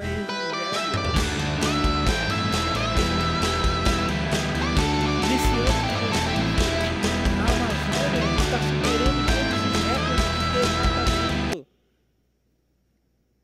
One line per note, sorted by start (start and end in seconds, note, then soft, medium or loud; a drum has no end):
0.00 0.15 E1 medium
0.00 1.12 E4 medium
0.00 1.12 G4 medium
0.00 1.12 B4 medium
0.29 0.50 B4 loud
0.53 0.73 D5 medium
0.72 0.95 E5 loud
0.72 snare medium
0.94 1.17 D5 loud
0.94 mid tom medium
1.05 floor tom loud
1.14 1.34 D2 loud
1.14 1.57 D3 medium
1.14 1.39 A3 loud
1.14 1.38 D4 loud
1.14 2.04 F#4 medium
1.14 2.04 A4 medium
1.14 2.05 D5 medium
1.14 kick loud
1.14 crash loud
1.18 1.36 F#4 loud
1.18 snare loud
1.37 1.57 D2 medium
1.37 1.58 A3 medium
1.37 1.60 D4 medium
1.37 1.61 F#4 medium
1.37 ride medium
1.58 1.79 D2 medium
1.58 2.03 D3 medium
1.58 2.04 A3 medium
1.58 2.05 D4 medium
1.58 ride loud
1.62 2.05 F#4 medium
1.62 2.07 E5 loud
1.62 snare loud
1.84 2.08 D2 medium
1.84 kick medium
1.84 ride medium
2.05 2.25 A1 medium
2.05 2.51 A2 loud
2.05 2.50 E3 loud
2.05 2.32 A3 loud
2.05 2.29 C4 loud
2.05 2.94 E4 medium
2.05 2.95 A4 medium
2.05 2.94 C5 medium
2.05 kick loud
2.05 snare loud
2.05 ride loud
2.09 2.28 E4 loud
2.09 2.29 G5 medium
2.27 2.46 G2 medium
2.27 2.53 C4 medium
2.27 2.54 E4 medium
2.27 2.74 E5 loud
2.27 ride medium
2.33 2.52 A3 medium
2.51 2.69 E1 medium
2.51 2.94 E3 medium
2.51 2.77 A3 medium
2.51 2.75 C4 medium
2.51 snare loud
2.51 ride loud
2.55 2.73 E4 medium
2.73 2.92 A1 medium
2.73 2.96 C4 medium
2.73 2.95 E4 medium
2.73 4.07 E5 medium
2.73 ride medium
2.78 2.96 A3 medium
2.95 3.33 E1 loud
2.95 3.40 E3 loud
2.95 3.20 G3 medium
2.95 3.19 B3 loud
2.95 4.73 E4 medium
2.95 4.73 G4 medium
2.95 4.73 B4 medium
2.95 kick loud
2.95 snare loud
2.95 ride loud
2.99 3.17 E4 loud
3.18 3.41 G3 medium
3.18 3.42 B3 medium
3.18 3.43 E4 medium
3.18 ride medium
3.40 3.59 E1 medium
3.40 3.85 E3 medium
3.40 3.87 G3 medium
3.40 3.87 B3 medium
3.40 3.89 E4 medium
3.40 snare loud
3.40 ride loud
3.64 3.82 E1 medium
3.64 kick medium
3.64 ride medium
3.85 4.04 E1 loud
3.85 4.30 E3 loud
3.85 4.12 G3 loud
3.85 4.10 B3 loud
3.85 kick loud
3.85 snare loud
3.85 ride loud
3.90 4.08 E4 loud
4.08 4.27 D2 medium
4.08 4.33 B3 medium
4.08 4.34 E4 medium
4.08 ride medium
4.13 4.32 G3 medium
4.31 4.49 D2 loud
4.31 4.75 E3 medium
4.31 4.56 G3 medium
4.31 4.55 B3 medium
4.31 snare loud
4.31 ride loud
4.36 4.53 E4 medium
4.54 4.72 D2 loud
4.54 4.77 G3 medium
4.54 4.76 B3 medium
4.54 4.76 E4 medium
4.54 ride medium
4.62 4.77 D5 loud
4.76 4.95 D2 loud
4.76 5.19 D3 loud
4.76 5.01 A3 loud
4.76 5.00 D4 loud
4.76 5.65 F#4 medium
4.76 5.65 A4 medium
4.76 4.92 A4 loud
4.76 5.65 D5 medium
4.76 kick loud
4.76 snare loud
4.76 crash loud
4.80 4.97 F#4 loud
4.93 5.07 A4 medium
4.98 5.17 D2 medium
4.98 5.20 A3 medium
4.98 5.22 D4 medium
4.98 5.23 F#4 medium
4.98 ride medium
5.06 5.21 D5 loud
5.20 5.39 D2 medium
5.20 5.65 D3 medium
5.20 5.64 A3 medium
5.20 5.66 D4 medium
5.20 5.37 A4 loud
5.20 snare loud
5.20 ride medium
5.24 5.67 F#4 medium
5.39 5.53 A4 medium
5.45 5.63 G#1 medium
5.45 kick medium
5.45 ride medium
5.54 5.68 D5 medium
5.64 5.85 A1 loud
5.64 6.11 A2 medium
5.64 6.10 E3 loud
5.64 5.91 A3 loud
5.64 5.88 C4 loud
5.64 6.55 E4 medium
5.64 6.55 A4 medium
5.64 6.55 C5 medium
5.64 kick loud
5.64 ride loud
5.68 5.86 E4 loud
5.68 5.83 A4 loud
5.68 snare loud
5.83 5.97 G4 medium
5.88 6.08 G2 medium
5.88 6.12 C4 medium
5.88 6.13 E4 medium
5.88 ride medium
5.92 6.11 A3 medium
5.92 6.11 D5 loud
6.11 6.31 E1 medium
6.11 6.55 E3 medium
6.11 6.36 A3 medium
6.11 6.34 C4 medium
6.11 6.32 E4 medium
6.11 6.26 A4 medium
6.11 snare loud
6.11 ride loud
6.27 6.41 G4 medium
6.33 6.53 A1 medium
6.33 6.56 C4 medium
6.33 6.55 E4 medium
6.33 ride medium
6.37 6.57 A3 medium
6.37 6.85 E4 loud
6.56 6.94 E1 loud
6.56 7.00 E3 loud
6.56 6.83 G3 medium
6.56 6.80 B3 loud
6.56 8.34 E4 medium
6.56 8.34 G4 medium
6.56 8.34 B4 medium
6.56 kick loud
6.56 ride loud
6.60 6.79 E4 loud
6.60 snare loud
6.80 7.03 B3 medium
6.80 7.04 E4 medium
6.80 ride medium
6.84 7.02 G3 medium
7.02 7.21 E1 medium
7.02 7.44 E3 medium
7.02 7.46 G3 medium
7.02 7.48 B3 medium
7.02 7.48 E4 medium
7.02 snare loud
7.02 ride loud
7.25 7.43 E1 medium
7.25 kick medium
7.25 ride medium
7.45 7.66 E1 medium
7.45 7.90 E3 loud
7.45 7.71 G3 loud
7.45 7.69 B3 loud
7.45 7.67 E4 loud
7.45 kick loud
7.45 ride loud
7.50 snare loud
7.68 7.89 D2 loud
7.68 7.94 B3 medium
7.68 7.95 E4 medium
7.68 ride medium
7.72 7.92 G3 medium
7.92 8.10 D2 medium
7.92 8.36 E3 medium
7.92 8.16 G3 medium
7.92 8.15 B3 medium
7.92 snare loud
7.92 ride loud
7.96 8.12 E4 medium
8.13 8.38 D2 medium
8.13 8.37 B3 medium
8.13 8.35 E4 medium
8.13 ride medium
8.17 8.37 G3 medium
8.22 8.37 D5 loud
8.36 8.56 D2 loud
8.36 8.80 D3 loud
8.36 8.61 A3 loud
8.36 8.59 D4 loud
8.36 9.26 F#4 medium
8.36 9.26 A4 medium
8.36 9.27 D5 medium
8.36 kick loud
8.36 snare loud
8.36 crash loud
8.41 8.57 F#4 loud
8.58 8.78 D2 medium
8.58 8.82 A3 medium
8.58 8.83 D4 medium
8.58 8.84 F#4 medium
8.62 ride medium
8.81 9.00 D2 medium
8.81 9.25 D3 medium
8.81 9.26 A3 medium
8.81 9.27 D4 medium
8.81 9.27 E5 loud
8.81 snare loud
8.81 ride loud
8.85 9.28 F#4 medium
9.06 9.24 B1 loud
9.06 kick medium
9.06 ride medium
9.27 9.46 A1 loud
9.27 9.72 A2 loud
9.27 9.72 E3 loud
9.27 9.54 A3 loud
9.27 9.52 C4 loud
9.27 10.15 E4 medium
9.27 9.49 E4 loud
9.27 10.17 A4 medium
9.27 10.16 C5 medium
9.27 9.50 G5 loud
9.27 kick loud
9.27 snare loud
9.27 ride loud
9.51 9.68 G2 medium
9.51 9.75 C4 medium
9.51 9.75 E4 medium
9.51 9.95 E5 loud
9.51 ride medium
9.55 9.73 A3 medium
9.73 9.91 E1 medium
9.73 10.15 E3 medium
9.73 9.97 A3 medium
9.73 9.96 C4 medium
9.73 9.94 E4 medium
9.73 snare loud
9.73 ride medium
9.94 10.13 D#2 medium
9.94 10.17 C4 medium
9.94 10.16 E4 medium
9.94 11.27 E5 medium
9.94 ride medium
9.99 10.17 A3 medium
10.16 10.54 E1 loud
10.16 10.61 E3 loud
10.16 10.43 G3 medium
10.16 10.41 B3 loud
10.16 11.53 E4 medium
10.16 10.39 E4 loud
10.16 11.53 G4 medium
10.16 11.53 B4 medium
10.16 kick loud
10.16 snare loud
10.16 ride loud
10.40 10.62 G3 medium
10.40 10.65 B3 medium
10.40 10.66 E4 medium
10.40 ride medium
10.62 10.81 E1 medium
10.62 11.05 E3 medium
10.62 11.07 G3 medium
10.62 11.08 B3 medium
10.62 snare loud
10.62 ride loud
10.67 11.09 E4 medium
10.83 11.03 E1 medium
10.83 kick medium
10.83 ride medium
11.07 11.25 E1 loud
11.07 11.50 E3 loud
11.07 11.32 G3 loud
11.07 11.30 B3 loud
11.07 11.28 E4 loud
11.07 kick loud
11.07 snare loud
11.07 ride loud
11.29 11.48 D2 loud
11.29 11.51 G3 medium
11.29 11.53 B3 medium
11.29 11.53 E4 medium
11.29 ride medium